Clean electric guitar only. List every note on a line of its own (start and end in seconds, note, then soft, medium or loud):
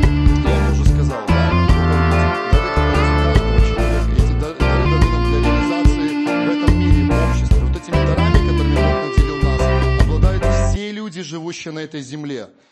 0.45 0.66 G3 medium
0.45 0.66 A#3 loud
0.45 0.66 D4 loud
0.45 0.67 G4 loud
1.28 1.49 F3 medium
1.28 1.49 A3 medium
1.28 1.49 D4 loud
1.28 1.50 F4 loud
2.11 2.32 F3 medium
2.11 2.32 A3 medium
2.11 2.33 D4 medium
2.11 2.33 F4 loud
2.94 3.15 F3 medium
2.94 3.15 A3 medium
2.94 3.15 D4 medium
2.94 3.15 F4 medium
3.77 3.98 F3 medium
3.77 3.98 A3 loud
3.77 3.98 D4 loud
3.77 3.99 F4 loud
4.60 4.81 F3 loud
4.60 4.81 A#3 loud
4.60 4.81 D4 loud
4.60 4.82 F4 loud
5.43 5.64 F3 medium
5.43 5.64 A#3 medium
5.43 5.65 D4 medium
5.43 5.65 F4 medium
6.26 6.47 F3 medium
6.26 6.47 A#3 medium
6.26 6.48 D4 loud
6.26 6.48 F4 medium
7.09 7.30 F3 medium
7.09 7.30 A#3 loud
7.09 7.31 D4 medium
7.09 7.31 F4 medium
7.92 8.13 G3 medium
7.92 8.13 C4 medium
7.92 8.13 E4 medium
7.92 8.14 G4 loud
8.76 8.96 G3 medium
8.76 8.96 C4 medium
8.76 8.97 E4 loud
8.76 8.97 G4 loud
9.59 9.80 G3 medium
9.59 9.80 C4 medium
9.59 9.80 E4 loud
9.59 9.80 G4 loud
10.41 10.62 G3 medium
10.41 10.63 C4 medium
10.41 10.63 E4 loud
10.41 10.63 G4 loud